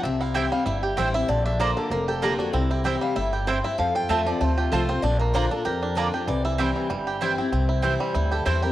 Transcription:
0.03 C2 C3 C4 E5
0.21 E4 F5
0.34 E3 G3 C4 E4 G4 C5 E5 G5
0.52 G3 C4 E4 F5
0.66 G1 G2 E4 E5
0.83 G4
0.97 A1 E3 G3 C4 E4 C5 G5
1.14 C4 E4 E5
1.28 A#1 A#2 D3 D5
1.45 D4 E5
1.59 D3 A#3 D4 F4 C5 D5 A#5
1.77 D3 A4
1.90 F1 F2 A#3 A#4
2.08 G4 A4
2.22 D3 A#3 D4 F4 G4 D5 A#5
2.39 D4 F#4
2.53 C2 C3 C4 E4
2.71 E4 G4
2.84 E3 G3 C4 E4 G4 C5 G5
3.01 G3 F5
3.16 G1 A2 E4 E5
3.33 G4
3.47 G2 C4 E4 C5 G5
3.64 E4 E5
3.78 F2 F3 F5
3.95 F4 G5
4.09 E2 F3 A3 C4 F4 C5 E5 A5
4.26 F3 C4 F4 D5
4.41 D2 C3 A3 C5
4.58 F4 G4
4.72 C2 F3 A3 C4 F4 A4 C5 A5
4.89 C4 F4 C5
5.02 A#1 A#2 D4 D5
5.19 A#3 A#4
5.34 D3 A#3 D4 F4 C5 D5 A#5
5.50 D4 F4 A4
5.65 F2 G4 A#4
5.83 D4
5.95 D3 A#3 D4 F4 D5 A#5
6.13 D4 F4 G4
6.28 C2 C3 E3 D5
6.45 E4 E5
6.58 E3 G3 C4 E4 C5 G5
6.76 E3
6.90 G1 G2 G3
7.07 G4
7.21 E3 G3 C4 E4 C5 G5
7.38 C4 E4
7.52 C2 C3 C4
7.69 E4
7.82 E3 G3 C4 E4 C5 G5
8.00 G3
8.14 D2 G2 E4
8.31 G4 A4
8.45 E2 E3 G3 C4 E4 C5 G5
8.62 C4 E4 G4 A#4

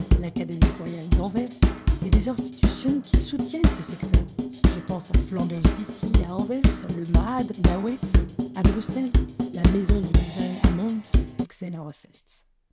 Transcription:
0.00 closed hi-hat, low conga
0.11 kick, closed hi-hat, muted conga, low conga
0.26 closed hi-hat
0.36 closed hi-hat, muted conga, high conga
0.51 closed hi-hat
0.62 kick, snare, clap, muted conga, high conga
0.76 closed hi-hat
0.86 open hi-hat, muted conga
1.02 closed hi-hat
1.11 kick, closed hi-hat, muted conga, high conga
1.26 closed hi-hat
1.37 closed hi-hat, muted conga, high conga
1.51 closed hi-hat
1.63 kick, snare, clap, muted conga, high conga
1.77 closed hi-hat
1.87 kick, snare, open hi-hat
2.02 closed hi-hat, low conga
2.12 kick, closed hi-hat, low conga
2.27 closed hi-hat
2.38 closed hi-hat, muted conga, high conga
2.52 closed hi-hat
2.63 kick, snare, clap, muted conga, high conga
2.78 closed hi-hat
2.88 closed hi-hat, muted conga, low conga
3.04 closed hi-hat
3.13 kick, closed hi-hat, muted conga, high conga
3.27 closed hi-hat
3.39 closed hi-hat, muted conga, high conga
3.53 closed hi-hat
3.64 kick, snare, clap, high conga
3.79 closed hi-hat
3.89 snare, open hi-hat, muted conga
4.03 closed hi-hat, low conga
4.14 kick, closed hi-hat, muted conga, low conga
4.28 closed hi-hat
4.39 closed hi-hat, muted conga, high conga
4.53 closed hi-hat
4.64 kick, snare, clap, muted conga, high conga
4.79 closed hi-hat
4.89 closed hi-hat, muted conga, low conga
5.05 closed hi-hat
5.13 kick, closed hi-hat, muted conga, high conga
5.28 closed hi-hat
5.39 closed hi-hat, muted conga, high conga
5.53 closed hi-hat
5.65 kick, snare, clap, high conga
5.79 closed hi-hat
5.89 open hi-hat, muted conga
6.03 closed hi-hat, low conga
6.14 kick, closed hi-hat, low conga
6.29 closed hi-hat
6.39 closed hi-hat, muted conga, high conga
6.54 closed hi-hat
6.64 kick, snare, clap, high conga
6.79 closed hi-hat
6.89 closed hi-hat, muted conga, low conga
7.05 closed hi-hat
7.14 kick, closed hi-hat, muted conga, high conga
7.29 closed hi-hat
7.39 closed hi-hat, muted conga, high conga
7.54 closed hi-hat
7.64 kick, snare, clap, muted conga, high conga
7.79 closed hi-hat
7.89 open hi-hat, muted conga
8.03 closed hi-hat, low conga
8.14 kick, closed hi-hat, muted conga, low conga
8.29 closed hi-hat
8.39 closed hi-hat, muted conga, high conga
8.54 closed hi-hat
8.65 kick, snare, clap, muted conga, high conga
8.80 closed hi-hat
8.89 open hi-hat, muted conga, low conga
9.05 closed hi-hat
9.14 kick, closed hi-hat, muted conga, high conga
9.29 closed hi-hat
9.40 closed hi-hat, muted conga, high conga
9.54 closed hi-hat
9.65 kick, snare, clap, high conga
9.79 closed hi-hat
9.89 kick, open hi-hat, muted conga
10.03 closed hi-hat, low conga
10.14 kick, crash, muted conga, low conga
10.29 closed hi-hat
10.39 closed hi-hat, high conga
10.53 closed hi-hat
10.64 kick, snare, clap, high conga
10.79 closed hi-hat
10.89 closed hi-hat
11.04 closed hi-hat
11.13 kick, closed hi-hat, muted conga, high conga
11.27 closed hi-hat
11.39 closed hi-hat, muted conga, high conga

